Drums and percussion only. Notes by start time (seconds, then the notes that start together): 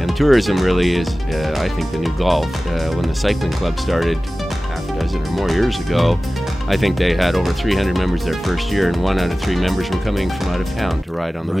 0.09 kick, closed hi-hat, high woodblock
0.21 closed hi-hat
0.33 open hi-hat, high conga
0.46 closed hi-hat, mid tom, high conga
0.58 kick, clap, closed hi-hat
0.71 high woodblock
0.83 open hi-hat, mid tom
0.95 closed hi-hat, high conga
1.07 kick, closed hi-hat
1.20 closed hi-hat, high conga
1.32 open hi-hat
1.44 kick, clap, closed hi-hat
1.56 kick, clap, closed hi-hat
1.81 open hi-hat
1.94 closed hi-hat
2.06 kick, closed hi-hat, high woodblock
2.18 closed hi-hat
2.30 open hi-hat, high conga
2.43 closed hi-hat, mid tom, high conga
2.55 kick, clap, closed hi-hat
2.67 high woodblock
2.79 open hi-hat, mid tom
2.92 closed hi-hat, high conga
3.04 kick, closed hi-hat
3.16 closed hi-hat, high conga
3.28 open hi-hat
3.41 closed hi-hat
3.53 kick, clap, closed hi-hat
3.78 open hi-hat, high woodblock
3.90 closed hi-hat
4.02 kick, closed hi-hat, high woodblock
4.15 closed hi-hat
4.27 open hi-hat, high conga
4.39 closed hi-hat, mid tom, high conga
4.51 kick, clap, closed hi-hat
4.64 high woodblock
4.76 open hi-hat, mid tom
4.89 closed hi-hat, high conga
5.01 kick, closed hi-hat
5.13 closed hi-hat, high conga
5.25 open hi-hat
5.38 kick, clap, closed hi-hat
5.50 kick, clap, closed hi-hat
5.74 open hi-hat
5.87 closed hi-hat
5.98 kick, closed hi-hat, high woodblock, shaker
6.12 closed hi-hat
6.24 open hi-hat, high conga, shaker
6.36 closed hi-hat, mid tom, high conga, shaker
6.48 kick, clap, closed hi-hat, shaker
6.61 high woodblock
6.72 open hi-hat, mid tom, shaker
6.85 closed hi-hat, high conga, shaker
6.97 kick, closed hi-hat, shaker
7.10 closed hi-hat, high conga
7.22 open hi-hat, shaker
7.34 closed hi-hat, shaker
7.46 kick, clap, closed hi-hat, shaker
7.71 open hi-hat, high woodblock, shaker
7.83 closed hi-hat, shaker
7.95 kick, closed hi-hat, high woodblock, shaker
8.08 closed hi-hat
8.20 open hi-hat, high conga, shaker
8.32 closed hi-hat, mid tom, high conga, shaker
8.45 kick, clap, closed hi-hat, shaker
8.57 high woodblock
8.69 open hi-hat, mid tom, shaker
8.82 closed hi-hat, high conga, shaker
8.94 kick, closed hi-hat, shaker
9.07 closed hi-hat, high conga
9.18 open hi-hat, shaker
9.31 kick, clap, closed hi-hat, shaker
9.43 kick, clap, closed hi-hat, shaker
9.68 open hi-hat, shaker
9.80 closed hi-hat, shaker
9.92 kick, closed hi-hat, high woodblock, shaker
10.05 closed hi-hat
10.17 open hi-hat, high conga, shaker
10.29 closed hi-hat, mid tom, high conga, shaker
10.41 kick, clap, closed hi-hat, shaker
10.54 high woodblock
10.66 open hi-hat, mid tom, shaker
10.78 closed hi-hat, high conga, shaker
10.91 kick, closed hi-hat, shaker